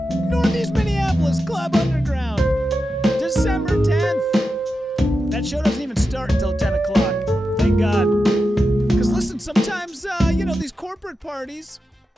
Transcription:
0.00 0.17 D2 medium
0.00 2.01 E5 medium
0.09 2.33 E3 soft
0.09 2.34 F#3 soft
0.09 2.34 C4 medium
0.09 closed hi-hat soft
0.09 shaker soft
0.30 0.39 D2 medium
0.44 snare medium
0.44 closed hi-hat medium
0.75 1.00 C2 medium
0.75 kick medium
0.75 snare soft
0.75 shaker soft
1.08 1.33 E2 loud
1.08 closed hi-hat medium
1.39 closed hi-hat soft
1.39 shaker soft
1.73 1.98 C2 loud
1.73 snare loud
1.73 closed hi-hat medium
2.05 2.30 D2 medium
2.05 shaker soft
2.38 2.78 C#2 medium
2.38 2.72 C5 loud
2.38 kick loud
2.38 closed hi-hat medium
2.71 3.05 C#5 loud
2.71 closed hi-hat soft
2.71 shaker soft
2.90 3.00 C2 medium
3.04 3.37 C5 medium
3.04 snare medium
3.04 closed hi-hat medium
3.36 3.61 A#1 medium
3.36 3.81 F3 medium
3.36 3.82 C4 medium
3.36 3.82 D#4 medium
3.36 3.70 A#4 medium
3.36 kick medium
3.36 shaker soft
3.68 3.93 G#1 medium
3.68 4.03 G#4 medium
3.68 kick medium
3.68 closed hi-hat medium
4.00 4.96 C5 medium
4.00 closed hi-hat soft
4.00 shaker soft
4.33 snare loud
4.33 closed hi-hat medium
4.66 shaker soft
4.98 5.38 C#2 loud
4.98 5.44 F3 medium
4.98 5.45 B3 soft
4.98 5.45 D4 medium
4.98 kick loud
4.98 closed hi-hat medium
5.32 closed hi-hat medium
5.32 shaker soft
5.51 5.61 C#2 medium
5.65 snare medium
5.65 closed hi-hat medium
5.97 6.29 B1 medium
5.97 kick medium
5.97 snare soft
5.97 shaker medium
6.29 6.54 D2 loud
6.29 6.63 C#5 medium
6.29 kick medium
6.29 closed hi-hat medium
6.61 6.95 D5 medium
6.61 kick medium
6.61 closed hi-hat soft
6.61 shaker soft
6.95 7.19 B1 medium
6.95 7.28 C#5 loud
6.95 snare loud
6.95 closed hi-hat medium
7.27 7.52 G1 medium
7.27 7.58 A4 medium
7.27 shaker soft
7.59 7.99 F#1 loud
7.59 8.88 G#3 medium
7.59 8.88 A#3 soft
7.59 8.89 F4 medium
7.59 7.93 A#4 medium
7.59 kick loud
7.59 closed hi-hat medium
7.93 8.86 G#4 medium
7.93 closed hi-hat medium
7.93 shaker medium
8.12 8.22 C#2 medium
8.25 snare loud
8.25 closed hi-hat medium
8.57 8.82 C2 medium
8.57 kick medium
8.57 shaker soft
8.89 9.15 A#1 loud
8.89 9.19 G#3 soft
8.89 9.19 A#3 soft
8.89 9.19 F4 medium
8.89 kick medium
8.89 closed hi-hat medium
9.21 closed hi-hat medium
9.21 shaker medium
9.56 snare loud
9.56 closed hi-hat medium
9.88 shaker soft
10.20 10.60 D2 medium
10.20 10.62 F#3 medium
10.20 10.62 C4 soft
10.20 10.62 E4 medium
10.20 kick loud
10.20 closed hi-hat medium
10.53 closed hi-hat soft
10.53 shaker soft

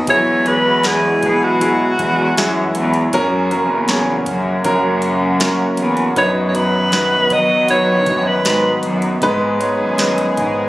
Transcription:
0.07 1.19 E2 loud
0.07 3.11 E3 medium
0.07 0.44 F#3 medium
0.07 3.11 G#3 medium
0.07 0.44 E4 medium
0.07 9.18 F#4 medium
0.07 0.44 G#4 medium
0.07 0.49 C#5 loud
0.07 kick loud
0.07 closed hi-hat medium
0.46 0.83 F#3 medium
0.46 0.83 E4 medium
0.46 0.83 G#4 medium
0.46 0.88 B4 medium
0.46 closed hi-hat medium
0.83 1.57 F#3 medium
0.83 1.57 E4 medium
0.83 1.57 F#4 medium
0.83 1.46 G#4 medium
0.83 snare loud
0.83 closed hi-hat medium
1.23 1.95 B2 medium
1.23 kick medium
1.23 closed hi-hat medium
1.44 2.77 F#4 medium
1.60 2.33 F#3 medium
1.60 2.33 E4 medium
1.60 2.34 G#4 medium
1.60 closed hi-hat medium
1.99 2.34 E2 medium
1.99 kick loud
1.99 closed hi-hat medium
2.37 2.73 F#2 medium
2.37 3.10 F#3 medium
2.37 3.10 E4 medium
2.37 3.10 G#4 medium
2.37 snare loud
2.37 closed hi-hat medium
2.75 3.11 E2 medium
2.75 closed hi-hat medium
2.94 closed hi-hat soft
3.12 3.70 F#2 loud
3.12 6.13 C#3 medium
3.12 3.50 F#3 loud
3.12 6.14 A#3 medium
3.12 3.50 C#4 loud
3.12 3.50 A#4 loud
3.12 kick loud
3.12 closed hi-hat medium
3.51 3.87 F#3 medium
3.51 3.88 C#4 medium
3.51 3.88 A#4 medium
3.51 closed hi-hat medium
3.70 4.23 E2 medium
3.88 4.61 F#3 medium
3.88 4.62 C#4 medium
3.88 4.62 G#4 medium
3.88 snare loud
3.88 closed hi-hat medium
4.26 4.63 F#2 medium
4.26 kick medium
4.26 closed hi-hat medium
4.64 5.74 F#2 loud
4.64 5.37 F#3 medium
4.64 5.37 C#4 medium
4.64 5.37 A#4 loud
4.64 kick medium
4.64 closed hi-hat medium
5.02 closed hi-hat medium
5.40 6.13 F#3 medium
5.40 6.13 C#4 medium
5.40 6.13 A#4 medium
5.40 snare loud
5.40 closed hi-hat medium
5.77 6.14 E2 medium
5.77 closed hi-hat medium
5.97 closed hi-hat soft
6.16 7.26 F#2 loud
6.16 10.68 D#3 medium
6.16 6.53 F#3 loud
6.16 10.68 B3 medium
6.16 6.53 D#4 medium
6.16 6.53 B4 loud
6.16 6.32 C#5 medium
6.16 kick loud
6.16 closed hi-hat medium
6.48 6.57 C#5 medium
6.55 6.90 F#3 medium
6.55 6.91 D#4 medium
6.55 7.34 B4 loud
6.55 6.91 B4 medium
6.55 closed hi-hat medium
6.92 7.65 F#3 medium
6.92 7.65 D#4 medium
6.92 7.65 B4 medium
6.92 snare loud
6.92 closed hi-hat medium
7.30 8.07 F#3 medium
7.30 7.70 D#5 loud
7.30 kick medium
7.30 closed hi-hat medium
7.68 8.42 F#3 medium
7.68 8.42 D#4 medium
7.68 8.42 B4 medium
7.68 8.29 C#5 medium
7.68 closed hi-hat medium
8.06 8.42 F#2 medium
8.06 kick loud
8.06 closed hi-hat medium
8.27 8.84 B4 medium
8.44 8.80 G#2 medium
8.44 9.18 F#3 medium
8.44 9.18 D#4 medium
8.44 9.18 B4 medium
8.44 snare loud
8.44 closed hi-hat medium
8.83 9.19 F#2 medium
8.83 closed hi-hat medium
9.02 closed hi-hat soft
9.21 9.75 G#2 medium
9.21 10.34 G#2 medium
9.21 9.58 G#3 loud
9.21 9.59 D#4 loud
9.21 10.68 G#4 medium
9.21 9.59 B4 loud
9.21 kick loud
9.21 closed hi-hat medium
9.60 9.97 G#3 medium
9.60 9.97 D#4 medium
9.60 9.97 C#5 medium
9.60 closed hi-hat medium
9.78 10.33 F#2 medium
9.98 10.68 G#3 medium
9.98 10.68 D#4 medium
9.98 10.68 B4 medium
9.98 snare loud
9.98 closed hi-hat medium
10.18 closed hi-hat soft
10.37 10.68 G#2 medium
10.37 kick medium
10.37 closed hi-hat medium

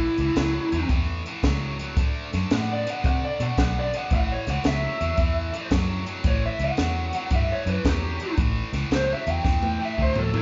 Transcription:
0.00 0.15 A2 medium
0.00 0.15 E3 medium
0.00 0.89 E4 loud
0.18 0.29 C#2 medium
0.18 0.35 A2 medium
0.18 0.35 E3 medium
0.18 closed hi-hat medium
0.36 0.58 C#2 medium
0.36 0.68 A2 medium
0.36 0.69 F#3 medium
0.36 snare loud
0.36 closed hi-hat medium
0.72 0.83 E2 medium
0.72 0.88 A2 medium
0.72 0.89 F#3 medium
0.72 closed hi-hat medium
0.89 1.21 E2 medium
0.89 1.22 A2 medium
0.89 1.22 E3 medium
0.89 kick loud
0.89 closed hi-hat medium
1.26 1.42 A2 medium
1.26 1.42 E3 medium
1.26 closed hi-hat medium
1.43 1.96 C#2 medium
1.43 1.76 A2 medium
1.43 1.76 F#3 medium
1.43 kick medium
1.43 snare loud
1.43 closed hi-hat medium
1.79 1.95 A2 medium
1.79 1.95 F#3 medium
1.79 closed hi-hat medium
1.96 2.18 D2 medium
1.96 2.29 D3 medium
1.96 2.30 A3 medium
1.96 kick loud
1.96 closed hi-hat medium
2.33 2.44 F#2 medium
2.33 2.49 D3 medium
2.33 2.49 A3 medium
2.33 snare soft
2.33 closed hi-hat medium
2.51 2.83 A2 medium
2.51 2.83 D3 medium
2.51 2.83 B3 medium
2.51 2.69 F#5 loud
2.51 snare loud
2.51 closed hi-hat medium
2.73 2.88 D5 medium
2.86 3.02 D3 medium
2.86 3.02 B3 medium
2.86 3.05 F#5 medium
2.86 closed hi-hat medium
3.04 3.25 C3 medium
3.04 3.36 D3 medium
3.04 3.36 A3 medium
3.04 3.23 F#5 loud
3.04 kick loud
3.04 closed hi-hat medium
3.25 3.41 D5 medium
3.40 3.50 B2 medium
3.40 3.56 D3 medium
3.40 3.56 A3 medium
3.40 3.58 F#5 medium
3.40 closed hi-hat medium
3.58 3.90 B1 medium
3.58 3.90 D3 medium
3.58 3.90 B3 medium
3.58 3.76 F#5 medium
3.58 kick medium
3.58 snare loud
3.58 closed hi-hat medium
3.79 3.95 D5 medium
3.93 4.09 D3 medium
3.93 4.10 B3 medium
3.93 4.12 F#5 medium
3.93 closed hi-hat medium
4.11 4.32 A1 medium
4.11 4.44 A2 medium
4.11 4.44 E3 medium
4.11 kick loud
4.11 closed hi-hat medium
4.15 4.30 F#5 loud
4.32 4.48 C#5 medium
4.47 4.58 C#2 medium
4.47 4.63 A2 medium
4.47 4.63 E3 medium
4.47 4.67 F#5 medium
4.47 snare soft
4.47 closed hi-hat medium
4.64 4.86 C#2 medium
4.64 4.96 A2 medium
4.64 4.96 F#3 medium
4.64 5.69 E5 medium
4.64 snare loud
4.64 closed hi-hat medium
5.00 5.11 E2 medium
5.00 5.16 A2 medium
5.00 5.16 F#3 medium
5.00 closed hi-hat medium
5.17 5.50 E2 medium
5.17 5.50 A2 medium
5.17 5.50 E3 medium
5.17 kick loud
5.17 closed hi-hat medium
5.53 5.69 A2 medium
5.53 5.69 E3 medium
5.53 closed hi-hat medium
5.71 6.03 F#2 medium
5.71 6.03 A2 medium
5.71 6.04 F#3 medium
5.71 kick medium
5.71 snare loud
5.71 closed hi-hat medium
6.06 6.23 A2 medium
6.06 6.23 F#3 medium
6.06 closed hi-hat medium
6.24 6.46 A1 medium
6.24 6.57 A2 medium
6.24 6.57 E3 medium
6.24 6.43 C#5 loud
6.24 kick loud
6.24 closed hi-hat medium
6.46 6.61 E5 medium
6.59 6.70 C#2 medium
6.59 6.76 A2 medium
6.59 6.76 E3 medium
6.59 closed hi-hat medium
6.65 7.32 F#5 loud
6.77 7.11 E2 medium
6.77 7.10 A2 medium
6.77 7.11 F#3 medium
6.77 snare loud
6.77 closed hi-hat medium
7.13 7.29 A2 medium
7.13 7.30 F#3 medium
7.13 closed hi-hat medium
7.30 7.53 G2 medium
7.30 7.63 A2 medium
7.30 7.63 E3 medium
7.30 kick loud
7.30 closed hi-hat medium
7.35 7.51 E5 medium
7.52 7.69 C#5 medium
7.66 7.77 F#2 medium
7.66 7.83 A2 medium
7.66 7.83 E3 medium
7.66 7.85 B4 loud
7.66 closed hi-hat medium
7.85 8.17 E2 medium
7.85 8.17 A2 medium
7.85 8.17 F#3 medium
7.85 8.38 G4 medium
7.85 kick medium
7.85 snare loud
7.85 closed hi-hat medium
8.20 8.37 A2 medium
8.20 8.37 F#3 medium
8.20 closed hi-hat medium
8.38 8.60 A1 medium
8.38 8.70 A2 medium
8.38 8.70 E3 medium
8.38 kick loud
8.38 closed hi-hat medium
8.73 8.84 C#2 medium
8.73 8.90 A2 medium
8.73 8.90 E3 medium
8.73 snare soft
8.73 closed hi-hat medium
8.91 9.13 C#2 medium
8.91 9.23 A2 medium
8.91 9.24 F#3 loud
8.91 snare loud
8.91 closed hi-hat medium
8.95 9.11 C5 loud
9.13 9.31 E5 medium
9.27 9.38 E2 medium
9.27 9.42 A2 medium
9.27 9.43 F#3 medium
9.27 closed hi-hat medium
9.31 9.81 G5 medium
9.43 9.77 E2 medium
9.43 9.76 A2 medium
9.43 9.77 E3 medium
9.43 kick loud
9.43 snare medium
9.63 high tom medium
9.79 9.96 A2 medium
9.79 9.96 E3 medium
9.85 10.00 E5 medium
9.97 10.30 D2 medium
9.97 10.30 A2 medium
9.97 10.30 F#3 medium
9.97 kick medium
10.02 10.17 C5 medium
10.16 10.35 A4 medium
10.16 floor tom medium
10.33 10.42 A2 medium
10.33 10.42 F#3 medium
10.33 10.42 E4 medium
10.33 floor tom medium

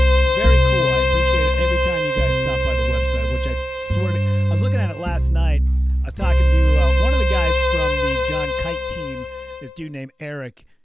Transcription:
0.00 0.22 C2 medium
0.00 5.02 C5 medium
0.44 1.84 C2 medium
2.17 3.57 C2 medium
3.90 4.83 G2 medium
5.06 5.99 C2 medium
6.22 9.52 C2 medium
6.22 9.52 C5 medium

